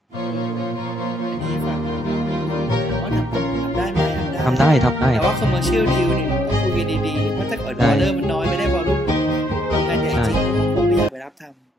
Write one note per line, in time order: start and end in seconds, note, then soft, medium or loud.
0.12 1.41 A#2 soft
0.12 0.69 A#2 soft
0.12 0.33 F3 soft
0.12 0.33 F4 soft
0.12 0.33 C#5 soft
0.34 0.55 F3 soft
0.34 1.18 C#4 soft
0.34 0.54 F4 soft
0.34 0.54 C#5 soft
0.55 0.76 F3 soft
0.55 0.97 F4 soft
0.55 0.74 F4 soft
0.55 0.75 C#5 soft
0.75 1.33 A#2 soft
0.75 0.97 F3 soft
0.75 0.96 F4 soft
0.75 3.10 A#4 soft
0.75 0.96 C#5 soft
0.97 1.18 F3 soft
0.97 1.18 F4 soft
0.97 1.81 F4 soft
0.97 1.18 C#5 soft
1.19 1.40 F3 soft
1.19 1.42 C#4 soft
1.19 1.39 F4 soft
1.19 1.39 C#5 soft
1.39 1.96 D#2 soft
1.39 2.70 D#3 soft
1.39 1.60 G3 soft
1.39 1.61 F4 soft
1.39 1.59 A#4 soft
1.60 1.82 G3 soft
1.60 2.46 A#3 soft
1.60 1.81 F4 soft
1.60 1.80 A#4 soft
1.82 2.03 G3 soft
1.82 2.25 F4 soft
1.82 2.03 F4 soft
1.82 2.02 A#4 soft
2.03 2.61 D#2 soft
2.03 2.25 G3 soft
2.03 2.26 F4 soft
2.03 2.71 G4 soft
2.03 2.24 A#4 soft
2.25 2.46 G3 soft
2.25 4.16 F4 soft
2.25 2.47 F4 soft
2.25 2.46 A#4 soft
2.47 2.68 G3 soft
2.47 5.24 A#3 soft
2.47 2.69 F4 soft
2.47 2.68 A#4 soft
2.69 2.77 A#1 soft
2.69 2.77 A#2 soft
2.69 3.97 A#2 soft
2.69 3.10 A#3 soft
2.69 3.29 G4 soft
2.69 2.89 A#4 soft
2.69 2.89 C#5 soft
2.89 2.98 A#1 soft
2.89 2.97 A#2 soft
2.89 3.97 C#4 soft
2.89 2.99 A#4 soft
2.89 2.98 C#5 soft
3.11 3.19 A#1 soft
3.11 3.19 A#2 soft
3.11 3.21 D#4 soft
3.11 3.19 F4 soft
3.11 3.19 A#4 soft
3.11 4.36 A#4 soft
3.11 3.20 A#4 soft
3.32 3.40 A#1 soft
3.32 3.40 A#2 soft
3.32 3.74 C#4 soft
3.32 3.96 F4 soft
3.32 3.52 A#4 soft
3.32 3.73 C#5 soft
3.32 3.52 C#5 soft
3.52 3.61 A#1 soft
3.52 3.61 A#2 soft
3.52 3.62 A#4 soft
3.52 3.62 C#5 soft
3.52 4.58 F5 soft
3.74 3.82 A#1 soft
3.74 3.82 A#2 soft
3.74 3.84 F4 soft
3.74 3.83 F4 soft
3.74 3.83 A#4 soft
3.74 3.97 C#5 soft
3.95 4.03 D#2 soft
3.95 4.03 D#3 soft
3.95 5.24 D#3 soft
3.95 4.27 D#4 medium
3.95 4.15 G4 soft
3.95 4.58 G4 soft
3.95 4.16 A#4 soft
3.95 4.15 F5 soft
4.16 4.24 D#2 soft
4.16 4.25 D#3 soft
4.16 5.24 F4 soft
4.16 4.26 G4 soft
4.16 4.26 A#4 soft
4.16 4.25 F5 soft
4.28 4.38 C#4 soft
4.37 4.45 D#2 soft
4.37 4.46 D#3 soft
4.37 4.59 C4 medium
4.37 4.47 G4 soft
4.37 5.24 A#4 soft
4.37 4.46 D#5 soft
4.58 4.67 D#2 soft
4.58 4.67 D#3 soft
4.58 5.00 A#3 medium
4.58 4.79 G4 medium
4.58 5.22 A#4 soft
4.58 4.79 A#4 soft
4.58 4.79 F5 soft
4.58 5.00 F5 soft
4.80 4.88 D#2 soft
4.80 4.88 D#3 soft
4.80 4.88 G4 soft
4.80 4.88 A#4 soft
4.80 4.88 F5 soft
4.80 6.06 G5 soft
5.01 5.09 D#2 soft
5.01 5.09 D#3 soft
5.01 5.11 A#3 medium
5.01 5.10 G4 soft
5.01 5.10 D#5 soft
5.01 5.24 F5 soft
5.22 5.30 C2 medium
5.22 6.52 C3 soft
5.22 5.31 C3 medium
5.22 5.64 C4 medium
5.22 5.84 D#4 soft
5.22 5.42 G4 medium
5.22 5.42 C5 medium
5.22 5.42 D#5 medium
5.44 5.52 C2 soft
5.44 5.52 C3 soft
5.44 6.71 D#4 soft
5.44 5.53 G4 soft
5.44 5.53 C5 soft
5.44 5.52 D#5 soft
5.65 5.73 C2 soft
5.65 5.73 C3 soft
5.65 5.86 F4 medium
5.65 5.74 G4 soft
5.65 7.82 C5 soft
5.65 5.73 C5 soft
5.86 5.94 C2 medium
5.86 5.95 C3 medium
5.86 6.18 D#4 medium
5.86 6.06 G4 medium
5.86 6.51 G4 medium
5.86 6.06 C5 medium
5.86 6.06 D#5 soft
5.86 6.28 D#5 soft
6.07 6.15 C2 soft
6.07 6.16 C3 soft
6.07 6.17 G4 soft
6.07 6.16 C5 soft
6.07 6.16 D#5 soft
6.07 6.52 G5 soft
6.19 6.29 D#4 medium
6.28 6.37 C2 soft
6.28 6.37 C3 soft
6.28 6.51 C#4 medium
6.28 6.39 G4 soft
6.28 6.36 C5 soft
6.28 6.93 D#5 soft
6.50 6.59 G#1 soft
6.50 7.82 G#2 soft
6.50 6.58 G#2 soft
6.50 7.57 C4 medium
6.50 7.46 G#4 soft
6.50 6.71 G#4 soft
6.50 6.70 D#5 soft
6.50 6.71 D#5 soft
6.71 6.81 G#1 soft
6.71 6.81 G#2 soft
6.71 7.82 D#4 soft
6.71 6.81 G#4 soft
6.71 6.79 D#5 soft
6.71 6.81 D#5 soft
6.93 7.03 G#1 soft
6.93 7.02 G#2 soft
6.93 7.03 G#4 soft
6.93 7.01 C5 soft
6.93 7.03 C5 soft
6.93 7.57 D#5 soft
7.15 7.24 G#1 soft
7.15 7.24 G#2 soft
7.15 9.09 G#4 soft
7.15 7.36 G#4 soft
7.15 7.35 D#5 soft
7.36 7.46 G#1 soft
7.36 7.46 G#2 soft
7.36 7.59 A#4 soft
7.36 7.44 D#5 soft
7.36 8.63 G#5 soft
7.58 7.67 G#1 soft
7.58 7.67 G#2 soft
7.58 7.66 C5 soft
7.58 7.82 D#5 soft
7.80 7.88 C#2 soft
7.80 9.09 C#3 soft
7.80 8.20 C#4 medium
7.80 8.00 G#4 soft
7.80 8.00 C#5 soft
7.80 8.00 F5 soft
8.01 8.09 C#2 soft
8.01 9.09 F4 soft
8.01 8.09 G#4 soft
8.01 8.09 C#5 soft
8.01 8.09 F5 soft
8.22 8.31 C#2 soft
8.22 8.32 C#2 soft
8.22 8.44 G4 medium
8.22 8.31 G#4 soft
8.22 8.30 C#5 soft
8.22 9.09 C#5 soft
8.44 8.52 C#2 soft
8.44 8.87 F4 medium
8.44 8.63 G#4 soft
8.44 8.63 C#5 soft
8.44 9.04 C#5 soft
8.44 8.64 F5 soft
8.44 8.85 F5 soft
8.64 8.74 C#2 soft
8.64 8.73 G#4 soft
8.64 8.72 C#5 soft
8.64 8.73 F5 soft
8.64 9.09 G#5 soft
8.86 8.95 C#2 soft
8.86 9.07 G#4 medium
8.86 8.95 G#4 soft
8.86 8.95 C#5 soft
8.86 9.09 F5 soft
9.07 9.16 D#2 soft
9.07 9.16 D#2 medium
9.07 10.35 D#3 soft
9.07 9.49 D#4 medium
9.07 9.28 G4 soft
9.07 9.27 A#4 soft
9.07 9.70 C5 soft
9.07 9.28 D#5 soft
9.28 9.36 D#2 soft
9.28 9.37 D#2 soft
9.28 10.54 D#4 soft
9.28 9.38 G4 soft
9.28 9.38 A#4 soft
9.28 9.37 D#5 soft
9.49 9.58 D#2 soft
9.49 9.59 G4 soft
9.49 9.71 G#4 medium
9.49 10.35 A#4 soft
9.49 9.59 A#4 soft
9.70 9.79 D#2 medium
9.70 9.79 D#2 soft
9.70 10.13 G4 medium
9.70 9.91 G4 medium
9.70 10.34 A#4 medium
9.70 9.90 A#4 soft
9.70 10.12 D#5 soft
9.70 9.91 D#5 medium
9.91 10.00 D#2 soft
9.91 10.00 G4 soft
9.91 9.99 A#4 soft
9.91 10.00 D#5 soft
9.91 10.36 G5 soft
10.12 10.21 D#2 soft
10.12 10.35 A#3 medium
10.12 10.20 G4 soft
10.12 10.21 A#4 soft
10.12 10.97 D#5 soft
10.33 10.42 G#1 medium
10.33 11.09 G#2 soft
10.33 10.42 G#2 medium
10.33 10.76 C4 medium
10.33 10.53 G#4 medium
10.33 10.97 G#4 soft
10.33 10.53 C5 medium
10.33 10.54 D#5 soft
10.56 10.64 G#1 soft
10.56 10.64 G#2 soft
10.56 10.64 G#4 soft
10.56 10.64 C5 soft
10.56 10.64 D#5 soft
10.76 10.85 G#1 soft
10.76 10.85 G#2 soft
10.76 10.98 F4 medium
10.76 10.85 G#4 soft
10.76 11.09 C5 soft
10.76 10.85 C5 soft
10.97 11.06 G#1 medium
10.97 11.06 G#2 soft
10.97 11.09 D#4 medium
10.97 11.09 G#4 soft
10.97 11.09 C5 soft
10.97 11.09 D#5 soft